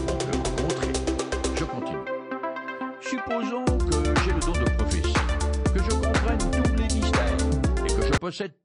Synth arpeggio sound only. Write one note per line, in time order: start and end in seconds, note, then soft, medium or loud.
0.08 0.17 C5 medium
0.33 0.38 C4 loud
0.45 0.51 E4 medium
0.58 0.69 C5 medium
0.70 0.80 C5 medium
0.83 0.92 C4 medium
1.07 1.13 E4 medium
1.19 1.25 G4 medium
1.32 1.38 C5 loud
1.44 1.56 C4 medium
1.69 1.79 C4 medium
1.82 1.91 E4 medium
1.94 2.00 G4 medium
2.07 2.16 C5 medium
2.31 2.37 C4 loud
2.43 2.49 E4 medium
2.56 2.67 C5 medium
2.68 2.78 C5 medium
2.81 2.90 C4 medium
3.06 3.11 C5 medium
3.18 3.27 G4 medium
3.31 3.36 E5 medium
3.42 3.48 C4 medium
3.67 3.77 D4 medium
3.80 3.89 F4 medium
3.92 3.98 A4 medium
4.05 4.14 D5 medium
4.30 4.35 D4 loud
4.42 4.48 F4 medium
4.54 4.65 D5 medium
4.66 4.76 D5 medium
4.79 4.88 D4 medium
5.04 5.10 F4 medium
5.16 5.22 A4 medium
5.29 5.34 D5 loud
5.41 5.53 D4 medium
5.66 5.75 D4 medium
5.78 5.88 F4 medium
5.90 5.96 A4 medium
6.03 6.12 D5 medium
6.28 6.34 D4 loud
6.40 6.46 F4 medium
6.53 6.64 D5 medium
6.65 6.75 D5 medium
6.78 6.87 D4 medium
7.02 7.08 F4 medium
7.14 7.20 A4 medium
7.27 7.33 D5 loud
7.39 7.51 D4 medium
7.64 7.74 C#4 medium
7.77 7.86 F4 medium
7.89 7.95 A#4 medium
8.02 8.11 C#5 medium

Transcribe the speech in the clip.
qu'on peut rencontrer. Je continue. Supposons que j'ai le don de prophétie, que je comprenne tous les mystères, et que je possède